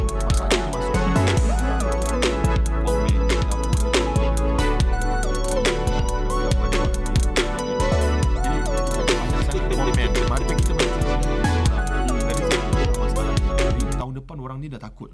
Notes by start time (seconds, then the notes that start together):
Already playing: F#1 F#3 A3 C#4 E4 F#4 G#4 A4 E5 G#5
0.09 closed hi-hat
0.21 closed hi-hat
0.29 F#3 E4 G#4 A4, kick, closed hi-hat
0.34 closed hi-hat
0.37 closed hi-hat
0.51 snare, closed hi-hat
0.73 B4, closed hi-hat
0.94 F#1 C#4 F#4 G#4 A4 C#5 F#5, closed hi-hat, high tom
1.06 high tom
1.15 F#2 F#3 C#4 E4 F#4 G#4 A4 B4 E5, open hi-hat
1.28 snare
1.37 A1 C#3 A3 B3 C#4 E4 G#4 A4 B4 E5, kick, closed hi-hat, crash
1.49 A4 F#5
1.58 B4, closed hi-hat
1.70 G#4
1.80 A4 C#5, closed hi-hat
1.92 B4, closed hi-hat
2.01 G#4, closed hi-hat
2.06 closed hi-hat
2.09 B4, closed hi-hat
2.13 A4
2.23 C#5, snare, closed hi-hat
2.35 G#5
2.44 A1 C#4 G#4 A4 B4 E5, closed hi-hat
2.56 B4, kick
2.66 G#4, closed hi-hat
2.78 G#4
2.87 B4, open hi-hat
2.99 G#4
3.08 A1 C#4 G#4 A4 B4 E5, kick, closed hi-hat
3.20 A4 B4
3.30 B4, snare, closed hi-hat
3.42 G#4, kick
3.51 A4 B4, closed hi-hat
3.63 B4, closed hi-hat
3.73 G#4, kick, closed hi-hat
3.77 closed hi-hat
3.80 closed hi-hat
3.85 A4 B4
3.94 B4 C#5, snare, closed hi-hat
4.06 G#5
4.16 A1 C#4 G#4 A4 B4 C#5, closed hi-hat
4.27 B4
4.37 G#4, closed hi-hat
4.49 G#4
4.58 D1 D3 F#3 D4 F#4 A4 B4 B5, open hi-hat
4.71 F#4
4.80 D1 D4 F#4 A4 B4 F#5, kick, closed hi-hat
4.92 A4 F#5
5.01 B4, closed hi-hat
5.13 F#4
5.23 A4 C#5, closed hi-hat
5.35 B4, closed hi-hat
5.44 F#4, closed hi-hat
5.48 closed hi-hat
5.51 closed hi-hat
5.56 A4 B4
5.65 D5, snare, closed hi-hat
5.77 A5
5.87 D1 D4 F#4 A4 B4 F#5, closed hi-hat
5.99 B4, kick
6.09 F#4, closed hi-hat
6.20 F#4
6.30 B4 C#5, open hi-hat
6.42 F#4
6.51 D1 D4 F#4 A4 B4 F#5, kick, closed hi-hat
6.63 A4 C#5
6.73 B4, snare, closed hi-hat
6.85 F#4, kick
6.94 A4, closed hi-hat
7.06 B4, closed hi-hat
7.15 F#4, kick, closed hi-hat
7.20 closed hi-hat
7.23 closed hi-hat
7.28 A4
7.37 D5, snare, closed hi-hat
7.49 A5
7.58 A4 B4, closed hi-hat
7.70 B4
7.80 D1 D4 F#4 A4 B4 C#5 B5, closed hi-hat
7.92 D2 D4 F#4 A4 B4 E5
8.01 B4, open hi-hat
8.13 F#4
8.23 E1 D3 D4 E4 F#4 A4 B4 E5, kick, closed hi-hat
8.35 A4 F#5
8.44 B4, closed hi-hat
8.56 F#4
8.66 A4 C#5, closed hi-hat
8.77 B4, closed hi-hat
8.87 F#4, closed hi-hat
8.91 closed hi-hat
8.94 closed hi-hat
8.99 A4 B4
9.08 D5, snare, closed hi-hat
9.20 F#5
9.30 E1 D4 F#4 A4 B4 E5, closed hi-hat
9.42 B4, kick
9.51 F#4, closed hi-hat
9.63 F#4
9.72 B4, open hi-hat
9.84 F#4
9.94 E1 F#4 E5, kick, closed hi-hat
10.06 A4 B4
10.15 B4, snare, closed hi-hat
10.27 F#4, kick
10.37 A4 B4, closed hi-hat
10.49 B4, closed hi-hat
10.58 F#4, kick, closed hi-hat
10.63 closed hi-hat
10.66 closed hi-hat
10.70 A4 B4
10.80 B4 D5, snare, closed hi-hat
10.92 F#5
11.01 E1 D4 F#4 A4 B4 D5, closed hi-hat
11.13 B4
11.23 F#4, closed hi-hat
11.34 F#4
11.44 E2 D4 F#4 A4 B4 G#5, open hi-hat
11.56 F#4
11.65 F#1 C#3 A3 C#4 F#4 G#4 A4 E5, kick, closed hi-hat
11.77 G#4 F#5
11.87 A4, closed hi-hat
11.99 F#4
12.08 G#4 C#5, closed hi-hat
12.20 A4, closed hi-hat
12.30 F#4, closed hi-hat
12.34 closed hi-hat
12.37 closed hi-hat
12.41 G#4 B4
12.51 C#5, snare, closed hi-hat
12.63 F#5
12.72 F#1 C#4 F#4 G#4 A4 B4 E5, closed hi-hat
12.84 A4 B4, kick
12.94 F#4, closed hi-hat
13.06 F#4
13.16 A4 C#5, open hi-hat
13.27 F#4
13.37 F#1 C#4 F#4 G#4 A4 E5, kick, closed hi-hat
13.49 G#4 C#5
13.58 A4, snare, closed hi-hat
13.70 F#4, kick
13.80 G#4, closed hi-hat
13.92 A4, closed hi-hat